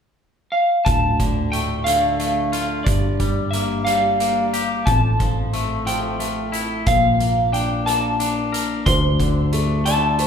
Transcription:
0.52 electric slide guitar F5
0.85 picked electric bass D1, clean electric guitar D2, electric slide guitar A5, kick, closed hi-hat
1.20 clean electric guitar D3, kick, closed hi-hat
1.52 clean electric guitar A3, electric slide guitar G5, closed hi-hat
1.84 clean electric guitar D3, electric slide guitar F5, closed hi-hat
2.20 clean electric guitar A3, closed hi-hat
2.52 clean electric guitar F4, closed hi-hat
2.84 picked electric bass G1, clean electric guitar G2, electric slide guitar D5, kick, closed hi-hat
3.20 clean electric guitar G3, kick, closed hi-hat
3.51 clean electric guitar A#3, electric slide guitar E5, closed hi-hat
3.85 clean electric guitar G3, electric slide guitar F5, closed hi-hat
4.20 clean electric guitar A#3, closed hi-hat
4.53 clean electric guitar G4, closed hi-hat
4.86 picked electric bass A1, clean electric guitar F2, electric slide guitar A5, kick, closed hi-hat
5.19 clean electric guitar F3, kick, closed hi-hat
5.53 clean electric guitar A3, closed hi-hat
5.86 clean electric guitar F3, electric slide guitar G5, closed hi-hat
6.20 clean electric guitar A3, closed hi-hat
6.52 clean electric guitar E4, closed hi-hat
6.87 picked electric bass A#1, clean electric guitar A#2, electric slide guitar F5, kick, closed hi-hat
7.20 clean electric guitar A#3, closed hi-hat
7.52 clean electric guitar D4, electric slide guitar G5, closed hi-hat
7.86 clean electric guitar A#3, electric slide guitar A5, closed hi-hat
8.20 clean electric guitar D4, closed hi-hat
8.52 clean electric guitar A#4, closed hi-hat
8.86 clean electric guitar D2, picked electric bass D2, felt piano C5, electric slide guitar C6, kick, closed hi-hat
9.20 clean electric guitar D3, kick, closed hi-hat
9.53 clean electric guitar A3, felt piano A4, closed hi-hat
9.85 clean electric guitar D3, felt piano D5, electric slide guitar A5, closed hi-hat
10.19 clean electric guitar A3, felt piano C5, closed hi-hat

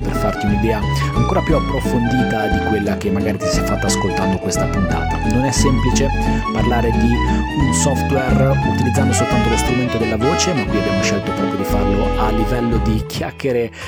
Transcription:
Already playing: upright bass E1
0.02 steel-string acoustic guitar B3 D4 G#4
0.14 steel-string acoustic guitar E3 B3 D4 G#4, accordion E5
0.34 steel-string acoustic guitar B3 D4 G#4, accordion F#5
0.47 upright bass B1, steel-string acoustic guitar E3 B3 D4 G#4, accordion G#5
0.68 accordion A5
0.81 upright bass C#2, steel-string acoustic guitar E3 B3 D4 G#4, accordion B5
1.01 steel-string acoustic guitar B3 D4 G#4, accordion C#6
1.15 upright bass B1, steel-string acoustic guitar E3 B3 D4 G#4, accordion D6
1.36 steel-string acoustic guitar B3 D4 G#4, accordion B5
1.49 upright bass A1, steel-string acoustic guitar E3 G3 C#4 E4 A4, accordion C#6
1.70 accordion B5
1.83 steel-string acoustic guitar E3 G3 C#4 E4 A4, accordion A5
2.04 steel-string acoustic guitar C#4 E4 A4, accordion G5
2.18 steel-string acoustic guitar E3 G3 C#4 E4 A4
2.39 steel-string acoustic guitar C#4 E4 A4
2.50 upright bass E2, steel-string acoustic guitar E3 G3 C#4 E4 A4
2.85 steel-string acoustic guitar E3 G3 C#4 E4 A4
3.06 steel-string acoustic guitar C#4 E4 A4
3.20 steel-string acoustic guitar E3 G3 C#4 E4 A4
3.40 steel-string acoustic guitar C#4 E4 A4, accordion D#5
3.53 upright bass A1, steel-string acoustic guitar E3 G3 C#4 E4 A4, accordion E5
3.76 accordion G5
3.87 steel-string acoustic guitar E3 G3 C#4 E4 A4, accordion B5
4.08 steel-string acoustic guitar C#4 E4 A4, accordion G#5
4.21 steel-string acoustic guitar E3 G3 C#4 E4 A4, accordion A5
4.41 steel-string acoustic guitar C#4 E4 A4
4.54 upright bass E1, steel-string acoustic guitar E3 B3 D4 G#4, accordion E5
4.75 accordion D5
4.89 steel-string acoustic guitar E3 B3 D4 G#4, accordion F#5
5.09 steel-string acoustic guitar B3 D4 G#4, accordion A5
5.21 steel-string acoustic guitar E3 B3 D4 G#4, accordion G#5
5.43 steel-string acoustic guitar B3 D4 G#4, accordion A5
5.55 upright bass F#1, steel-string acoustic guitar C#3 E3 A3 C#4 F#4, accordion B5
5.67 accordion C#6
5.77 accordion B5
5.88 steel-string acoustic guitar C#3 E3 A3 C#4, accordion A5
5.92 steel-string acoustic guitar F#4
6.09 steel-string acoustic guitar F#4, accordion G#5
6.13 steel-string acoustic guitar A3 C#4
6.23 steel-string acoustic guitar C#3 E3 A3 C#4 F#4, accordion A5
6.44 steel-string acoustic guitar A3 C#4 F#4, accordion C#6
6.57 upright bass B1, steel-string acoustic guitar B2 F#3 A3 D#4 F#4, accordion B5
6.78 accordion A5
6.91 steel-string acoustic guitar B2 F#3 A3 D#4 F#4, accordion G#5
7.13 steel-string acoustic guitar A3 D#4 F#4, accordion B5
7.26 steel-string acoustic guitar B2 F#3 A3 D#4 F#4, accordion A5
7.47 steel-string acoustic guitar A3 D#4 F#4, accordion A#5
7.60 upright bass E2, steel-string acoustic guitar E3 B3 D4 G#4, accordion B5
7.80 accordion A5
7.94 steel-string acoustic guitar E3 B3 D4 G#4, accordion G#5
8.16 steel-string acoustic guitar B3 D4 G#4, accordion F#5
8.28 upright bass C#2, steel-string acoustic guitar C#3 G#3 B3 F4 G#4, accordion F5
8.49 steel-string acoustic guitar B3 F4 G#4, accordion G#5
8.62 upright bass F#2, steel-string acoustic guitar C#3 E3 A3 C#4 F#4, accordion A5
8.83 accordion G#5
8.95 steel-string acoustic guitar C#3 E3 A3 C#4 F#4, accordion F#5
9.10 violin G4
9.17 steel-string acoustic guitar A3 C#4 F#4, violin G#4, accordion E5
9.29 upright bass B1, steel-string acoustic guitar B2 F#3 A3 D#4 F#4, accordion D#5
9.50 steel-string acoustic guitar D#4 F#4, violin A4, accordion F#5
9.55 steel-string acoustic guitar A3
9.64 upright bass E2, steel-string acoustic guitar E3 B3 D4 G#4, violin F#4, accordion D5
9.85 violin E4, accordion C#5
9.99 steel-string acoustic guitar E3 B3 D4 G#4, violin F#4, accordion D5
10.20 steel-string acoustic guitar B3 D4 G#4, violin G#4, accordion E5
10.32 steel-string acoustic guitar E3 B3 D4 G#4
10.54 steel-string acoustic guitar B3 D4 G#4, violin F#4, accordion D5
10.67 upright bass A1, steel-string acoustic guitar E3 G3 C#4 E4 A4, violin E4, accordion C#5
11.02 steel-string acoustic guitar E3 G3 C#4 E4 A4
11.23 violin C#4, steel-string acoustic guitar C#4 E4 A4, accordion A4
11.36 steel-string acoustic guitar E3 G3 C#4 E4 A4
11.56 violin B3, steel-string acoustic guitar C#4 E4 A4, accordion G#4
11.69 upright bass E1, steel-string acoustic guitar E3 B3 D4 G#4
12.04 steel-string acoustic guitar E3 B3 D4 G#4
12.25 steel-string acoustic guitar B3 D4 G#4
12.38 steel-string acoustic guitar E3 B3 D4 G#4
12.58 steel-string acoustic guitar B3 D4 G#4
12.71 upright bass B1, steel-string acoustic guitar E3 B3 D4 G#4

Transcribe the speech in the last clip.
per farti un'idea ancora più approfondita di quella che magari ti sei fatta ascoltando questa puntata. Non è semplice parlare di un software utilizzando soltanto lo strumento della voce, ma qui abbiamo scelto proprio di farlo a livello di chiacchiere